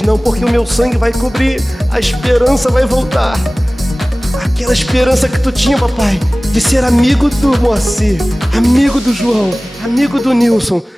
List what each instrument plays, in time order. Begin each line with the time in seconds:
Already playing: supersaw synth C#3
0.04 supersaw synth F#3 A#3 F#4, synth arpeggio sound F#4, kick, closed hi-hat, tambourine
0.15 synth arpeggio sound C#4, closed hi-hat, tambourine
0.25 analog synth bass F#1, synth arpeggio sound A#3, open hi-hat, tambourine
0.36 synth arpeggio sound F#3, closed hi-hat, tambourine
0.48 synth arpeggio sound F#4, synth pluck F5, kick, clap, closed hi-hat, tambourine
0.59 synth arpeggio sound C#4, closed hi-hat, tambourine
0.70 analog synth bass F#1, synth arpeggio sound A#3, clap, open hi-hat, tambourine
0.81 synth arpeggio sound F#3, synth pluck D#5, closed hi-hat, tambourine
0.92 synth arpeggio sound F#4, kick, closed hi-hat, tambourine
1.03 synth arpeggio sound C#4, closed hi-hat
1.13 analog synth bass F#1, synth arpeggio sound A#3, synth pluck A#4, open hi-hat, tambourine
1.25 synth arpeggio sound A#4, closed hi-hat, tambourine
1.36 synth arpeggio sound C#5, kick, clap, closed hi-hat, tambourine
1.47 synth pluck A#4, synth arpeggio sound A#4, closed hi-hat
1.58 analog synth bass C#2, synth arpeggio sound A#3, open hi-hat, tambourine
1.69 synth arpeggio sound F#4, closed hi-hat, tambourine
1.80 supersaw synth D#3 B3 F#4, synth arpeggio sound B3, synth pluck D#5, kick, closed hi-hat, tambourine
1.91 synth arpeggio sound A#3, closed hi-hat, tambourine
2.02 analog synth bass F#1, synth arpeggio sound F#3, open hi-hat, tambourine
2.13 synth arpeggio sound D#3, synth pluck F#5, closed hi-hat, tambourine
2.24 synth arpeggio sound B3, kick, clap, closed hi-hat, tambourine
2.35 synth arpeggio sound A#3, cross-stick, closed hi-hat, tambourine
2.46 analog synth bass F#1, synth arpeggio sound F#3, synth pluck D#5, open hi-hat, tambourine
2.57 synth arpeggio sound D#3, closed hi-hat, tambourine
2.68 synth arpeggio sound B3, kick, closed hi-hat, tambourine
2.79 synth arpeggio sound A#3, synth pluck C#5, closed hi-hat
2.90 analog synth bass F#1, synth arpeggio sound F#3, open hi-hat, tambourine
3.01 synth arpeggio sound D#3, closed hi-hat, tambourine
3.12 synth arpeggio sound B3, synth pluck C#5, kick, cross-stick, clap, closed hi-hat, tambourine
3.24 synth arpeggio sound A#3, closed hi-hat
3.34 analog synth bass C#2, synth arpeggio sound F#3, open hi-hat, tambourine
3.46 synth arpeggio sound D#3, synth pluck D#5, cross-stick, closed hi-hat, tambourine
3.57 synth arpeggio sound B3, kick, closed hi-hat, tambourine
3.68 synth arpeggio sound A#3, closed hi-hat, tambourine
3.78 analog synth bass F#1, synth arpeggio sound F#3, open hi-hat, tambourine
3.89 synth arpeggio sound D#3, closed hi-hat, tambourine
4.01 synth arpeggio sound B3, synth pluck D#5, kick, clap, closed hi-hat, tambourine
4.12 synth arpeggio sound A#3, cross-stick, closed hi-hat, tambourine
4.23 analog synth bass F#1, synth arpeggio sound F#3, clap, open hi-hat, tambourine
4.34 synth arpeggio sound D#3, synth pluck C#5, closed hi-hat, tambourine
4.45 synth arpeggio sound B3, kick, closed hi-hat, tambourine
4.56 synth arpeggio sound A#3, closed hi-hat
4.67 analog synth bass F#1, synth arpeggio sound F#3, synth pluck C#5, open hi-hat, tambourine
4.78 synth arpeggio sound D#3, closed hi-hat, tambourine
4.89 synth arpeggio sound B3, kick, clap, closed hi-hat, tambourine
5.00 synth arpeggio sound A#3, synth pluck C#5, cross-stick, closed hi-hat
5.11 analog synth bass C#2, synth arpeggio sound F#3, open hi-hat, tambourine
5.22 synth arpeggio sound D#3, cross-stick, closed hi-hat, tambourine
5.33 supersaw synth D#3 G#3 G#4, synth arpeggio sound D#4, synth pluck B4, kick, closed hi-hat, tambourine
5.44 synth arpeggio sound B3, closed hi-hat, tambourine
5.55 analog synth bass G#1, synth arpeggio sound G#3, open hi-hat, tambourine
5.65 synth arpeggio sound D#3, synth pluck C#5, closed hi-hat, tambourine
5.77 synth arpeggio sound D#4, kick, clap, closed hi-hat, tambourine
5.88 synth arpeggio sound B3, cross-stick, closed hi-hat, tambourine
5.99 analog synth bass G#1, synth arpeggio sound G#3, synth pluck B4, open hi-hat, tambourine
6.10 synth arpeggio sound D#3, closed hi-hat, tambourine
6.21 synth arpeggio sound D#4, kick, closed hi-hat, tambourine
6.32 synth arpeggio sound B3, synth pluck A#4, closed hi-hat
6.43 analog synth bass G#1, synth arpeggio sound G#3, open hi-hat, tambourine
6.54 synth arpeggio sound D#3, closed hi-hat, tambourine
6.65 synth arpeggio sound D#4, synth pluck A#4, kick, cross-stick, clap, closed hi-hat, tambourine
6.77 synth arpeggio sound B3, closed hi-hat
6.88 analog synth bass D#2, synth arpeggio sound G#3, open hi-hat, tambourine
6.98 synth arpeggio sound D#3, synth pluck B4, cross-stick, closed hi-hat, tambourine
7.09 synth arpeggio sound D#4, kick, closed hi-hat, tambourine
7.21 synth arpeggio sound B3, closed hi-hat, tambourine
7.31 analog synth bass G#1, synth arpeggio sound G#3, open hi-hat, tambourine
7.43 synth arpeggio sound D#3, closed hi-hat, tambourine
7.54 synth arpeggio sound D#4, synth pluck B4, kick, clap, closed hi-hat, tambourine
7.65 synth arpeggio sound B3, cross-stick, closed hi-hat, tambourine
7.76 analog synth bass G#1, synth arpeggio sound G#3, clap, open hi-hat, tambourine
7.87 synth arpeggio sound D#3, synth pluck G#4, closed hi-hat, tambourine
7.98 synth arpeggio sound D#4, kick, closed hi-hat, tambourine
8.08 synth arpeggio sound B3, closed hi-hat, tambourine
8.19 analog synth bass G#1, synth arpeggio sound G#3, synth pluck F#4, open hi-hat, tambourine
8.30 synth arpeggio sound D#3, closed hi-hat, tambourine
8.42 synth arpeggio sound D#4, kick, clap, closed hi-hat, tambourine
8.53 synth arpeggio sound B3, synth pluck F4, cross-stick, closed hi-hat, tambourine
8.64 analog synth bass D#2, synth arpeggio sound G#3, snare, open hi-hat, tambourine
8.75 synth arpeggio sound D#3, snare, closed hi-hat, tambourine
8.86 analog synth bass F#1, supersaw synth C#3 F#3 A#3 F#4, synth arpeggio sound F#4, synth pluck C#5, tambourine, downlifter
8.97 synth arpeggio sound C#4, tambourine
9.08 synth arpeggio sound A#3, tambourine
9.19 synth arpeggio sound F#3, synth pluck D#5, tambourine
9.30 synth arpeggio sound F#4, tambourine
9.41 synth arpeggio sound C#4
9.52 synth arpeggio sound A#3, synth pluck C#5, tambourine
9.63 synth arpeggio sound F#3
9.74 synth arpeggio sound F#4, tambourine
9.85 synth arpeggio sound C#4, synth pluck A#4
9.96 synth arpeggio sound A#3, tambourine
10.08 synth arpeggio sound F#3, tambourine
10.18 synth arpeggio sound F#4, synth pluck A#4, tambourine
10.30 synth arpeggio sound C#4, tambourine
10.40 synth arpeggio sound A#3, tambourine
10.51 synth arpeggio sound F#3, synth pluck C#5, tambourine